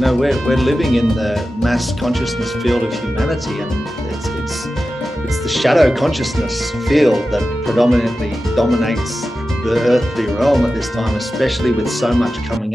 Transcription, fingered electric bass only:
\new Staff \with { instrumentName = "Fingered electric bass" } { \clef bass \time 4/4 \key bes \major \tempo 4 = 114 d,8 d,4 d,8 ees,4 bes,,4 | bes,,8. bes,4 c,16 d,8 d4 d,8 | d,8. d4 d,16 ees,8 ees4 ees,8 | bes,,8. bes,4 bes,,16 d,8 d4 d,8 |
d,8. d4 d,16 ees,8 ees4 ees,8 | bes,,8. bes,4 c,16 d,8 d4 d,8 | }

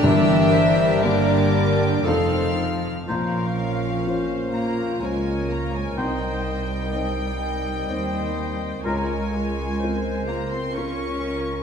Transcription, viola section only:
\new Staff \with { instrumentName = "Viola section" } { \time 3/4 \key g \dorian \tempo 4 = 62 << { d'2 ees'4 | \key bes \dorian des'2 bes'4 | c''4 ees''2 | des''4 c''4 bes'8 bes'8 | } \\ { g2 c'4 | bes'4 c''4 des''4 | ees''4 ees''4 c''4 | bes'8 f'4. f'4 | } >> }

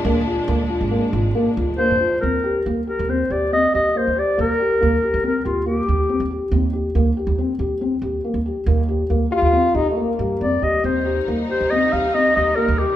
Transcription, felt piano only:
\new Staff \with { instrumentName = "Felt piano" } { \time 5/4 \key ees \major \tempo 4 = 139 bes8 f'8 bes8 f'8 bes8 f'8 bes8 f'8 bes8 f'8 | c'8 g'8 bes8 g'8 c'8 g'8 c'8 g'8 bes8 g'8 | bes8 g'8 bes8 g'8 c'8 g'8 bes8 g'8 c'8 g'8 | c'8 g'8 bes8 g'8 c'8 g'8 c'8 g'8 bes8 g'8 |
bes8 g'8 bes8 g'8 c'8 g'8 bes8 g'8 c'8 g'8 | c'8 g'8 bes8 g'8 c'8 g'8 c'8 g'8 bes8 g'8 | }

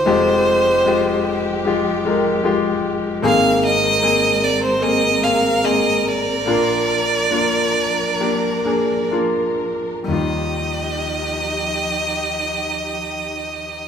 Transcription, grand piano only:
<<
  \new Staff \with { instrumentName = "Grand piano" } { \time 4/4 \key ees \major \tempo 4 = 72 <aes f' g'>4 <aes f' g'>4 <aes f' g'>8 <aes f' bes'>8 <aes f' g'>4 | <bes c' aes'>4 <bes c' aes'>4 <bes c' aes'>8 <bes c' aes'>8 <bes c' aes'>4 | <bes d' f'>4 <bes d' f'>4 <bes d' g'>8 <bes d' aes'>8 <bes d' f'>4 | <g ees' f'>1 | }
  \new Staff \with { instrumentName = "Grand piano" } { \clef bass \time 4/4 \key ees \major <f,, f,>1 | <aes,, aes,>1 | <bes,, bes,>1 | ees,1 | }
>>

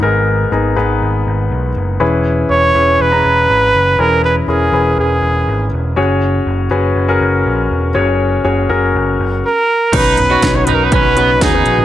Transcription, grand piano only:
<<
  \new Staff \with { instrumentName = "Grand piano" } { \time 4/4 \key e \lydian \tempo 4 = 121 <b dis' gis' ais'>4 <b dis' gis' ais'>8 <b dis' gis' b'>4.~ <b dis' gis' b'>16 r8. | <cis' e' gis' b'>4. <cis' e' gis' b'>8. <cis' e' gis' ais''>4.~ <cis' e' gis' ais''>16 | <cis' e' gis' b'>4 <cis' e' gis' ais'>8 <cis' e' gis' b'>4.~ <cis' e' gis' b'>16 r8. | <cis' fis' gis' cis''>4. <cis' fis' gis' b'>8. <cis' fis' gis' ais'>4.~ <cis' fis' gis' ais'>16 |
<cis' fis' gis' cis''>4 <cis' fis' gis' cis''>8 <cis' fis' gis' ais'>4. r4 | <cis' dis' fis' b'>8. <cis' dis' fis' cis''>8 <cis' dis' fis' b'>4~ <cis' dis' fis' b'>16 <cis' dis' fis' b'>8. <cis' dis' fis' b'>8. | }
  \new Staff \with { instrumentName = "Grand piano" } { \clef bass \time 4/4 \key e \lydian gis,4 r2. | e4. r2 r8 | e4. r2 r8 | r1 |
r1 | b,4. r2 r8 | }
>>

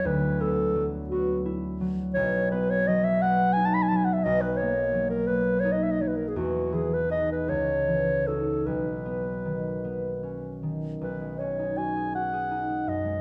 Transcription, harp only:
\new Staff \with { instrumentName = "Harp" } { \time 6/8 \key d \lydian \tempo 4. = 56 <d, fis b e'>8 b8 fis8 b8 e'8 fis8 | \key b \major b,,8 b8 fis8 b8 dis'8 fis8 | b,,8 ais8 fis8 ais8 dis'8 fis8 | e,8 e8 <dis' gis'>8 cis,8 e8 <dis' fis'>8 |
b,,8 b8 dis8 b8 cis'8 dis8 | b,,16 gis16 cis'16 dis'16 fis'16 gis'16 fis'16 gis'16 dis'16 gis16 fis,16 gis16 | }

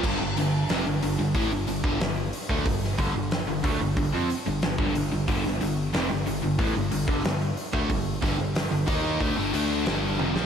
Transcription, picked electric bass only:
\new Staff \with { instrumentName = "Picked electric bass" } { \clef bass \time 4/4 \key g \minor \tempo 4 = 92 g,,16 g,,16 g,,8 f,,16 g,,16 g,,16 g,,16 a,,16 g,,16 g,,16 g,,16 g,,8 r16 d,16 | g,,8 g,,16 g,,8 g,,16 d,16 g,,16 g,,16 f,16 r16 g,,16 g,,16 g,,16 g,,16 g,,16 | g,,16 g,,16 g,,8 f,,16 g,,16 g,,16 g,,16 a,,16 g,,16 g,,16 g,,16 g,,8 r16 d,16 | g,,8 g,,16 g,,8 g,,16 ees,8 d,16 g,,16 d,8 g,,8 f,,16 bes,,16 | }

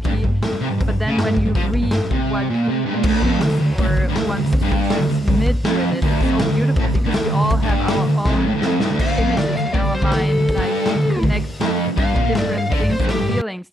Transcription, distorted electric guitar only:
\new Staff \with { instrumentName = "Distorted electric guitar" } { \clef bass \time 4/4 \key g \lydian \tempo 4 = 161 g,16 g,16 g,8 r8 c16 g,16 g,16 g,8 cis16 g,16 g,16 g,16 g,16 | f16 g,8 g,8 g,16 c4 bes,8 c8 g,16 bes,16 | d,8 f,8 d,16 d,16 d,8 a,16 d,16 r16 d,16 d,16 d,16 d,16 d,16~ | d,16 g,4 d,16 d,8 d,16 d,8 r16 f,8. r16 |
d,8 f,8 d,16 d,16 d,8 a,16 d,16 r16 d,16 d,16 d,16 d,16 d,16~ | d,16 g,4 d,16 d,8 c16 f,16 a,16 d,16 f,8 g,16 d,16 | d,8 f,8 d,16 d,16 d,8 a,16 d,16 r16 d,16 d,16 d,16 d,16 d,16~ | d,16 g,4 d,16 d,8 d,16 d,8 r16 f,8. r16 |
g,8 bes,8 g,16 g,16 g,8 d16 g,16 r16 g,16 g,16 g,16 g,16 g,16 | }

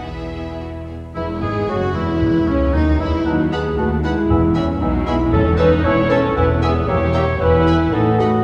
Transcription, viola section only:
\new Staff \with { instrumentName = "Viola section" } { \time 2/4 \key e \major \tempo 4 = 115 <b e'>4. r8 | gis8 b8 a8 gis8~ | gis8 e8 fis8 gis8 | fis8 b8 a8 gis8~ |
gis8 e8 fis8 gis8 | cis'8 dis'8 e'8 cis'8 | e'8 b8 g'4 | e'4 dis'8 a8 | }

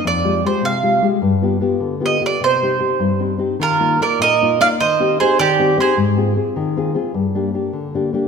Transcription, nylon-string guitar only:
\new Staff \with { instrumentName = "Nylon-string guitar" } { \time 6/8 \key c \minor \tempo 4. = 102 f,8 <aes f' g'>8 <aes f' g'>8 c8 <aes f' g'>8 <aes f' g'>8 | g,8 <b f' g'>8 <b f' g'>8 d8 <b f' g'>8 <b f' g'>8 | c8 <c' ees' g'>8 <c' ees' g'>8 g,8 <c' ees' g'>8 <c' ees' g'>8 | \key ees \major ees8 <bes ees' f'>8 <bes ees' f'>8 bes,8 <bes ees' f'>8 <bes ees' f'>8 |
ees8 <c' ees' g'>8 <c' ees' g'>8 ees8 <c' ees' g'>8 <c' ees' g'>8 | aes,8 <c' f' aes'>8 <c' f' aes'>8 ees8 <c' f' aes'>8 <c' f' aes'>8 | g,8 <bes d' g'>8 <bes d' g'>8 d8 <bes d' g'>8 <bes d' g'>8 | }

